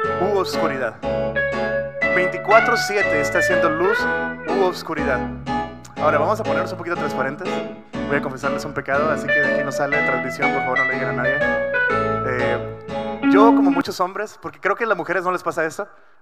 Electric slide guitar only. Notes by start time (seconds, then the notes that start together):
Already playing: A4
1.36 C#5
2.02 E5
2.51 F#5
3.00 E5
3.35 D5
3.50 C#5
3.84 B4
4.51 A4
9.28 D5
9.92 E5
10.42 F#5
10.76 E5
11.25 D5
11.41 C#5
11.74 B4
11.90 A4
13.23 C#4
13.72 C#4